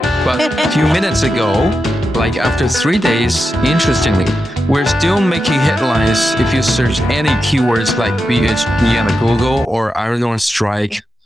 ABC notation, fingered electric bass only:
X:1
M:4/4
L:1/16
Q:"Swing 16ths" 1/4=99
K:Emix
V:1 name="Fingered electric bass" clef=bass
E,,,2 z3 E,, z G,,, z2 E,,,2 G,,, z ^D,,, z | E,,,2 z3 E,, z G,,, z2 E,,,2 G,,, z F,,, z | =G,,,2 z3 =G,, z D,, z2 G,,,2 B,,, z F,,, z | =G,,,2 z3 =G,, z D,, z G,,, B,,, A,,, G,,, B,,, z D,, |]